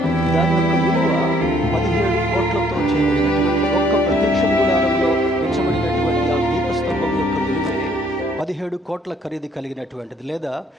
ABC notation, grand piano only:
X:1
M:6/8
L:1/16
Q:3/8=43
K:Cmix
V:1 name="Grand piano"
E,, E, G, C c G D,, A,, F, F A F | D,, D, G, F G F C,, G,, C E G c | D,, A,, C D F c C,, G,, C E G c |]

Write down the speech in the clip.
దాని యొక్క విలువ పదిహేడు కోట్లతో చేయబడినటువంటిది. ఒక్క ప్రత్యక్షపు గుడారంలో ఉంచబడినటువంటి ఆ దీపస్తంభం యొక్క విలువే పదిహేడు కోట్ల ఖరీదు కలిగినటువంటిది లేదా